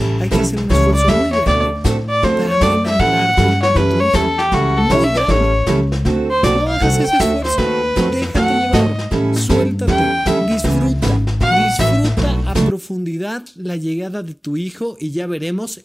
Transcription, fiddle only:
0.71 0.93 C#5 medium
0.95 1.10 D5 medium
1.09 1.32 E5 medium
1.33 1.45 C#5 medium
1.47 1.62 D5 medium
2.09 2.26 D5 medium
2.24 2.48 C5 medium
2.49 2.64 C#5 medium
2.63 2.86 D5 medium
2.87 3.02 E5 loud
3.00 3.62 F#5 loud
3.63 3.78 C#5 medium
3.76 4.02 B4 medium
4.00 4.16 C#5 loud
4.15 4.40 A4 medium
4.38 4.55 G4 medium
4.53 4.79 F#4 medium
4.78 4.93 A4 loud
4.92 5.05 C#5 medium
5.04 5.19 E5 loud
5.17 5.32 D5 medium
5.31 5.68 C#5 medium
6.30 6.45 C5 loud
6.44 6.68 D5 medium
6.68 6.84 F5 medium
6.82 7.05 F#5 medium
7.06 7.21 G5 loud
7.20 7.43 E5 medium
7.44 7.59 C5 medium
7.58 8.21 B4 medium
8.35 8.75 F#5 medium
8.74 8.98 D#5 medium
9.89 10.29 G5 loud
10.27 10.51 E5 medium
11.42 11.77 F#5 loud
11.80 11.95 E5 medium

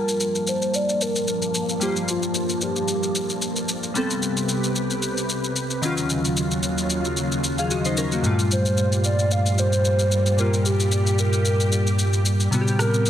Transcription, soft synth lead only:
0.00 0.50 A#4 loud
0.49 0.77 C5 loud
0.75 1.03 D5 loud
1.02 1.82 A#4 loud
1.83 1.94 G4 loud
2.09 2.34 F4 medium
2.36 2.60 F4 medium
2.63 3.65 G4 medium
8.52 9.01 C5 loud
9.06 9.30 D5 medium
9.32 9.60 F5 loud
9.59 10.41 C5 loud
10.39 10.65 A#4 loud
10.66 10.91 G4 medium
10.93 11.21 G4 medium
11.20 12.26 A#4 medium
12.81 13.09 A#4 loud

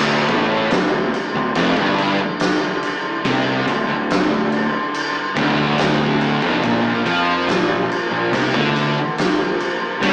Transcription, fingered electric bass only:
0.00 0.26 D1 medium
0.29 0.68 A1 medium
0.70 1.10 D1 medium
1.34 1.54 D1 medium
1.55 1.75 F1 loud
1.77 2.16 G1 loud
3.25 3.64 C2 loud
3.68 3.86 D1 medium
3.87 4.27 D1 medium
4.30 4.70 D1 medium
5.36 6.39 D1 medium
6.43 6.62 F1 loud
6.63 7.03 A#1 loud
7.06 7.45 F2 medium
7.49 7.88 A#1 medium
8.11 8.31 A#1 medium
8.33 8.53 C2 loud
8.54 8.94 D2 loud
10.03 10.12 G2 medium

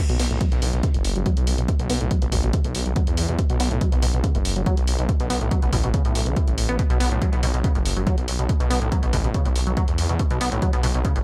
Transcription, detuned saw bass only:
0.09 0.18 B1 medium
0.19 0.29 B1 loud
0.31 0.39 B1 medium
0.52 0.60 B1 medium
0.62 0.71 B1 loud
0.73 0.82 B1 medium
0.94 1.03 F#1 medium
1.05 1.14 F#1 loud
1.16 1.24 F#1 medium
1.37 1.46 B1 medium
1.47 1.56 B1 loud
1.58 1.67 B1 medium
1.79 1.88 B1 medium
1.90 1.99 B1 loud
2.01 2.09 B1 medium
2.22 2.31 A1 medium
2.32 2.42 A1 loud
2.43 2.52 A1 medium
2.65 2.73 B1 medium
2.75 2.84 B1 loud
2.86 2.95 B1 medium
3.07 3.16 E2 medium
3.18 3.27 E2 loud
3.29 3.37 E2 medium
3.50 3.58 B1 medium
3.60 3.69 B1 loud
3.71 3.80 B1 medium
3.92 4.01 B1 medium
4.02 4.12 B1 medium
4.14 4.22 B1 medium
4.35 4.43 F#1 medium
4.45 4.54 F#1 medium
4.56 4.65 F#1 medium
4.77 4.86 B1 medium
4.88 4.97 B1 loud
4.99 5.07 B1 medium
5.20 5.28 B1 medium
5.30 5.39 B1 loud
5.41 5.50 B1 medium
5.63 5.71 A1 medium
5.73 5.82 A1 loud
5.84 5.92 A1 medium
6.05 6.14 B1 medium
6.15 6.25 B1 loud
6.26 6.35 B1 medium
6.48 6.56 A1 medium
6.58 6.67 A1 loud
6.69 6.77 A1 medium
6.90 6.99 B1 medium
7.00 7.10 B1 loud
7.11 7.20 B1 medium
7.33 7.41 B1 medium
7.43 7.52 B1 loud
7.54 7.62 B1 medium
7.75 7.84 F#1 medium
7.85 7.95 F#1 loud
7.96 8.05 F#1 medium
8.18 8.26 B1 medium
8.28 8.37 B1 loud
8.39 8.48 B1 medium
8.60 8.69 B1 medium
8.71 8.80 B1 loud
8.82 8.90 B1 medium
9.03 9.11 A1 medium
9.13 9.22 A1 loud
9.24 9.33 A1 medium
9.45 9.54 B1 medium
9.56 9.65 B1 medium
9.67 9.75 B1 medium
9.88 9.96 E2 medium
9.98 10.07 E2 loud
10.09 10.18 E2 medium
10.30 10.39 B1 medium
10.41 10.50 B1 loud
10.52 10.60 B1 medium
10.73 10.82 B1 medium
10.83 10.93 B1 loud
10.94 11.03 B1 medium
11.16 11.23 F#1 medium

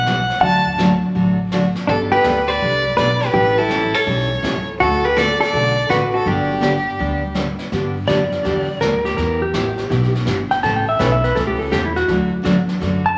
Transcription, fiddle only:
0.00 0.41 F#5 medium
0.42 0.76 A5 loud
1.89 2.00 A4 loud
2.12 2.49 B4 loud
2.48 2.97 D5 loud
2.98 3.22 D5 medium
3.21 3.33 B4 loud
3.33 3.59 B4 loud
3.58 3.97 A4 loud
3.95 4.68 C#5 loud
4.80 5.06 A4 loud
5.05 5.19 B4 medium
5.18 5.41 D5 loud
5.42 5.91 D5 loud
5.89 6.13 B4 medium
6.14 6.29 A4 loud
6.27 7.36 G4 medium

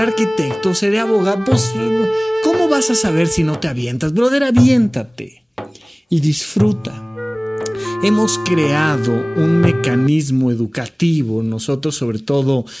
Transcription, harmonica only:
0.02 0.75 A4 medium
1.04 1.10 G4 medium
1.12 1.17 G4 medium
1.17 1.24 G4 medium
1.25 1.31 G4 soft
1.32 1.38 G4 soft
1.39 1.55 G4 medium
1.53 3.55 A4 medium

